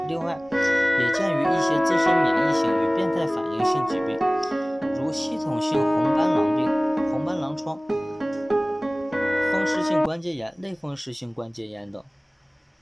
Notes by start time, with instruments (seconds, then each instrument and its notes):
Already playing: upright bass F#1, nylon-string guitar F#4
0.21 nylon-string guitar C#4
0.52 upright bass F#1, nylon-string guitar C#4, french horn E4, clarinet B4
1.14 clarinet D#5
1.44 upright bass C#2, nylon-string guitar F#4, clarinet C#5
1.76 nylon-string guitar C#4
1.91 clarinet B4
2.06 upright bass F#1, nylon-string guitar F#4
2.37 nylon-string guitar C#4
2.52 clarinet A#4
2.67 upright bass F#1, nylon-string guitar C#4
3.30 clarinet G#4
3.59 upright bass C#2, clarinet F#4, nylon-string guitar F#4
3.90 nylon-string guitar C#4, clarinet A#4
4.21 upright bass F#1, nylon-string guitar F#4, clarinet G#4
4.51 nylon-string guitar C#4
4.82 upright bass F#1, nylon-string guitar C#4, french horn D#4
5.74 upright bass G#1, nylon-string guitar G#4
6.05 nylon-string guitar C#4
6.35 upright bass F#1, nylon-string guitar G#4
6.66 nylon-string guitar C#4
6.97 upright bass F#1, nylon-string guitar C#4
7.89 upright bass G#1, nylon-string guitar G#4
8.20 nylon-string guitar C#4
8.50 upright bass F#1, nylon-string guitar G#4
8.82 nylon-string guitar C#4
9.12 upright bass F#1, nylon-string guitar C#4, french horn D#4, clarinet B4
9.75 clarinet D#5